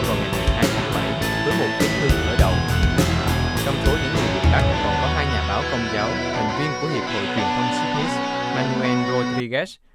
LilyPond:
<<
  \new Staff \with { instrumentName = "Tonewheel organ" } { \time 4/4 \key b \minor \tempo 4 = 102 r1 | r1 | <fis' b' fis'' b''>1~ | <fis' b' fis'' b''>1 | }
  \new Staff \with { instrumentName = "Lead electric guitar" } { \time 4/4 \key b \minor r2 a''8 a''8 b''8 fis''8 | gis''8 fis''8 e''8 gis''8 r8 fis''8 <cis' cis'' e''>8 <cis' cis''>8 | <d' d''>8 <fis' fis''>4 <e' e''>4~ <e' e''>16 <d' d''>16 <fis' fis''>4 | <e' e''>8 <d' d''>4 <cis' cis''>4 <a a'>8 <fis' fis''>4 | }
  \new Staff \with { instrumentName = "Overdriven electric guitar" } { \clef bass \time 4/4 \key b \minor <a, e a>8 <a, e a>8 <a, e a>8 <a, e a>8 <a, e a>8 <a, e a>8 <a, e a>8 <a, e a>8 | <e, b, e>8 <e, b, e>8 <e, b, e>8 <e, b, e>8 <a, e a>8 <a, e a>8 <a, e a>8 <a, e a>8 | <b, fis b>1 | <b, fis b>1 | }
  \new Staff \with { instrumentName = "Overdriven electric guitar" } { \clef bass \time 4/4 \key b \minor <a, e a>8 <a, e a>8 <a, e a>8 <a, e a>8 <a, e a>8 <a, e a>8 <a, e a>8 <a, e a>8 | <e, b, e>8 <e, b, e>8 <e, b, e>8 <e, b, e>8 <a, e a>8 <a, e a>8 <a, e a>8 <a, e a>8 | r1 | r1 | }
  \new Staff \with { instrumentName = "Picked electric bass" } { \clef bass \time 4/4 \key b \minor a,,8 a,,8 a,,8 a,,8 a,,8 a,8 a,,8 dis,8 | e,,8 e,,8 e,,8 e,,8 a,,4 a,,8 e,,8 | r1 | r1 | }
  \new DrumStaff \with { instrumentName = "Drums" } \drummode { \time 4/4 hh8 hh16 bd16 <hh sn>8 hh8 hh8 hh8 <hh sn>8 <hh bd>8 | <hh bd>8 hh16 bd16 <hh sn>8 hh8 hh8 <hh bd>8 sn8 toml16 tomfh16 | r4 r4 r4 r4 | r4 r4 r4 r4 | }
>>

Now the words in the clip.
vào ngày 12 tháng 7 với một vết thương ở đầu. Trong số những người bị bắt còn có hai nhà báo công giáo, thành viên của Hiệp hội Truyền thông Sydney, Manuel Rodriguez